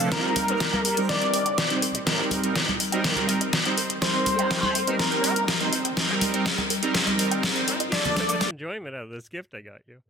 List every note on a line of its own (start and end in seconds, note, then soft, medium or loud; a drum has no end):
0.00 swell medium
0.12 0.45 G3 medium
0.12 0.45 C4 medium
0.12 0.45 D#4 medium
0.12 1.00 A#4 loud
0.12 0.46 A#4 loud
0.12 1.00 A#4 loud
0.12 kick loud
0.12 snare soft
0.12 closed hi-hat medium
0.36 0.46 A#4 medium
0.36 open hi-hat loud
0.36 high conga medium
0.48 0.61 G3 medium
0.48 0.61 C4 medium
0.48 0.61 D#4 medium
0.48 0.61 A#4 loud
0.48 0.58 D#5 medium
0.48 closed hi-hat medium
0.60 kick loud
0.60 snare soft
0.60 closed hi-hat medium
0.73 0.79 G5 loud
0.73 high conga medium
0.85 0.91 A#4 medium
0.85 open hi-hat medium
0.97 1.31 G3 medium
0.97 1.31 C4 medium
0.97 1.31 D#4 medium
0.97 1.31 A#4 loud
0.97 closed hi-hat medium
1.09 1.19 A#4 medium
1.09 1.73 D5 loud
1.09 1.73 D5 medium
1.09 kick loud
1.09 snare soft
1.09 closed hi-hat medium
1.22 closed hi-hat soft
1.33 1.42 G3 medium
1.33 1.42 C4 medium
1.33 1.42 D#4 medium
1.33 1.42 A#4 medium
1.33 open hi-hat loud
1.46 1.52 G5 loud
1.46 closed hi-hat medium
1.58 1.65 A#4 medium
1.58 kick loud
1.58 snare medium
1.58 closed hi-hat medium
1.70 1.78 G3 medium
1.70 1.78 C4 medium
1.70 1.78 D#4 medium
1.70 1.78 C5 loud
1.70 closed hi-hat soft
1.82 1.92 A#4 medium
1.82 open hi-hat medium
1.95 2.04 D#5 medium
1.95 closed hi-hat medium
2.07 2.41 G3 medium
2.07 2.41 C4 medium
2.07 2.41 D#4 medium
2.07 2.41 A#4 loud
2.07 2.13 D#5 medium
2.07 kick loud
2.07 snare medium
2.07 closed hi-hat medium
2.19 2.26 G5 loud
2.31 2.38 A#4 medium
2.31 open hi-hat loud
2.31 high conga medium
2.43 2.57 G3 medium
2.43 2.57 C4 medium
2.43 2.57 D#4 medium
2.43 2.57 A#4 loud
2.43 closed hi-hat medium
2.55 2.65 A#4 medium
2.55 kick loud
2.55 snare medium
2.55 closed hi-hat medium
2.68 2.78 D#5 medium
2.68 high conga medium
2.80 2.87 D#5 medium
2.80 open hi-hat loud
2.92 3.26 G3 medium
2.92 3.26 C4 medium
2.92 3.26 D#4 medium
2.92 3.26 A#4 loud
2.92 2.99 G5 loud
2.92 closed hi-hat medium
3.04 3.11 A#4 medium
3.04 kick loud
3.04 snare medium
3.04 closed hi-hat medium
3.16 closed hi-hat soft
3.16 high conga medium
3.29 3.37 G3 medium
3.29 3.37 C4 medium
3.29 3.37 D#4 medium
3.29 3.39 A#4 medium
3.29 3.37 A#4 medium
3.29 open hi-hat loud
3.41 3.51 D#5 medium
3.41 closed hi-hat medium
3.53 kick loud
3.53 snare medium
3.53 closed hi-hat medium
3.65 3.74 G3 medium
3.65 3.74 C4 medium
3.65 3.74 D#4 medium
3.65 3.74 C5 loud
3.65 3.72 G5 medium
3.65 closed hi-hat soft
3.77 3.84 A#4 medium
3.77 open hi-hat loud
3.90 closed hi-hat medium
4.02 4.36 G3 medium
4.02 4.36 C4 medium
4.02 4.36 D#4 medium
4.02 4.12 A#4 medium
4.02 4.36 A#4 loud
4.02 4.90 C5 loud
4.02 kick loud
4.02 snare medium
4.02 closed hi-hat medium
4.14 4.24 D#5 medium
4.26 4.33 D#5 medium
4.26 open hi-hat loud
4.26 high conga medium
4.39 4.52 G3 loud
4.39 4.52 C4 medium
4.39 4.52 D#4 medium
4.39 4.52 A#4 loud
4.39 4.45 G5 loud
4.39 closed hi-hat soft
4.51 4.57 A#4 medium
4.51 kick loud
4.51 snare medium
4.51 closed hi-hat medium
4.63 high conga medium
4.75 4.85 A#4 medium
4.75 open hi-hat loud
4.87 5.21 G3 medium
4.87 5.21 C4 medium
4.87 5.21 D#4 medium
4.87 5.21 A#4 loud
4.87 4.97 D#5 medium
4.87 closed hi-hat medium
4.99 5.63 A#4 loud
4.99 5.63 A#4 medium
4.99 5.06 D#5 medium
4.99 kick loud
4.99 snare medium
4.99 closed hi-hat medium
5.12 5.18 G5 loud
5.12 closed hi-hat soft
5.24 5.32 G3 medium
5.24 5.32 C4 medium
5.24 5.32 D#4 medium
5.24 5.30 A#4 medium
5.24 5.32 A#4 medium
5.24 open hi-hat loud
5.36 closed hi-hat medium
5.48 5.58 A#4 medium
5.48 kick loud
5.48 snare medium
5.48 closed hi-hat medium
5.60 5.69 G3 medium
5.60 5.69 C4 medium
5.60 5.69 D#4 medium
5.60 5.69 C5 loud
5.60 5.70 D#5 medium
5.60 closed hi-hat soft
5.73 5.79 D#5 medium
5.73 open hi-hat loud
5.85 5.91 G5 loud
5.85 closed hi-hat medium
5.97 6.31 G3 medium
5.97 6.31 C4 medium
5.97 6.31 D#4 medium
5.97 6.04 A#4 medium
5.97 6.31 A#4 loud
5.97 kick loud
5.97 snare medium
5.97 closed hi-hat medium
6.21 6.31 A#4 medium
6.21 open hi-hat loud
6.21 high conga medium
6.34 6.47 G3 medium
6.34 6.47 C4 medium
6.34 6.47 D#4 medium
6.34 6.47 A#4 loud
6.34 6.43 D#5 medium
6.34 closed hi-hat soft
6.46 6.52 D#5 medium
6.46 kick loud
6.46 snare medium
6.46 closed hi-hat medium
6.58 6.65 G5 loud
6.58 high conga medium
6.70 6.77 A#4 medium
6.70 open hi-hat loud
6.82 7.16 G3 medium
6.82 7.16 C4 medium
6.82 7.16 D#4 medium
6.82 7.16 A#4 loud
6.82 closed hi-hat medium
6.94 7.04 A#4 medium
6.94 kick loud
6.94 snare medium
6.94 closed hi-hat medium
7.07 7.17 D#5 medium
7.07 closed hi-hat soft
7.07 high conga medium
7.19 7.53 G3 medium
7.19 7.53 C4 medium
7.19 7.53 D#4 medium
7.19 7.53 A#4 loud
7.19 7.26 D#5 medium
7.19 open hi-hat loud
7.31 7.38 G5 loud
7.31 closed hi-hat medium
7.43 7.50 A#4 medium
7.43 kick loud
7.43 snare medium
7.43 closed hi-hat medium
7.55 7.64 G3 medium
7.55 7.64 C4 medium
7.55 7.64 D#4 medium
7.55 7.64 C5 medium
7.55 closed hi-hat soft
7.68 7.78 A#4 medium
7.68 open hi-hat medium
7.80 7.90 D#5 medium
7.80 closed hi-hat soft
7.92 8.26 F3 medium
7.92 8.26 A3 medium
7.92 8.26 D4 medium
7.92 8.26 A4 loud
7.92 7.99 A4 medium
7.92 8.51 D5 loud
7.92 kick loud
7.92 snare medium
7.92 closed hi-hat medium
7.92 riser medium
7.92 cabasa medium
7.92 high woodblock soft
8.04 8.14 D6 medium
8.04 low conga medium
8.04 cabasa soft
8.16 8.26 A4 medium
8.16 snare medium
8.16 open hi-hat loud
8.16 high conga medium
8.29 8.42 F3 medium
8.29 8.42 A3 medium
8.29 8.42 D4 medium
8.29 8.42 A4 loud
8.29 8.39 F5 medium
8.29 closed hi-hat soft
8.29 cabasa medium
8.29 high woodblock medium
8.41 8.48 F5 medium
8.41 kick loud
8.41 snare medium
8.41 closed hi-hat medium
8.41 cabasa medium